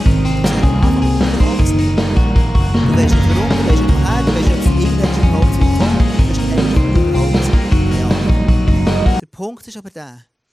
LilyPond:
<<
  \new Staff \with { instrumentName = "Soft synth lead" } { \time 4/4 \key aes \mixolydian \tempo 4 = 157 c'4. des'8 c'4. ees'8 | ees'4. r4. bes4 | des'4. ees'8 des'8 des'8 ees'4 | des'4. des'4. bes4 |
c'4. ees'8 f'4. r8 | ees'2. ees''8 ges''8 | }
  \new Staff \with { instrumentName = "Clean electric guitar" } { \time 4/4 \key aes \mixolydian ees8 c'8 bes8 aes'8 bes8 aes'8 bes8 c'8 | ees8 ees'8 bes8 ges'8 bes8 ges'8 bes8 ees'8 | bes8 des'8 bes8 ges'8 bes8 ges'8 bes8 des'8 | f8 aes8 f8 des'8 f8 des'8 f8 aes8 |
ees8 bes8 ees8 c'8 ees8 c'8 ees8 bes8 | ges8 bes8 ges8 ees'8 ges8 ees'8 ges8 bes8 | }
  \new Staff \with { instrumentName = "Fingered electric bass" } { \clef bass \time 4/4 \key aes \mixolydian aes,,4. c,8 ees,8 c,4 r8 | ges,,4. bes,,8 bes,,8 ges,,4 r8 | ges,,4. bes,,8 des,8 bes,,4 r8 | des,4. f,8 aes,,8 f,,4 r8 |
aes,,4. c,8 ees,8 c,4 r8 | ges,,4. bes,,8 bes,,8 ges,,4 r8 | }
  \new DrumStaff \with { instrumentName = "Drums" } \drummode { \time 4/4 <hho hhp bd>8 <hho hhp>8 <hho hhp sn>8 <hho hhp bd sn>8 <hho hhp bd>8 <hho hhp>8 <hho hhp sn>8 <hho hhp bd>8 | <hho hhp bd>8 <hho hhp>8 <hho hhp sn>8 <hho hhp bd>8 <hho hhp bd>8 <hho hhp bd>8 sn16 tommh16 toml16 tomfh16 | <cymc bd>8 <hho hhp>8 <hho hhp sn>8 <hho hhp bd sn>8 <hho hhp bd>8 <hho hhp>8 <hho hhp sn>8 <hho hhp bd>8 | <hho hhp bd>8 <hho hhp>8 <hho hhp sn>8 <hho hhp bd>8 <hho hhp bd>8 <hho hhp bd>8 <hho hhp sn>8 <hho hhp bd>8 |
<hho hhp bd>8 <hho hhp>8 <hho hhp sn>8 <hho hhp bd sn>8 <hho hhp bd>8 <hho hhp>8 <hho hhp sn>8 <hho hhp bd>8 | <hho hhp bd>8 <hho hhp>8 <hho hhp sn>8 <hho hhp bd>8 <hho hhp bd>8 <hho hhp bd>8 <hho hhp sn>8 <hho hhp bd>8 | }
>>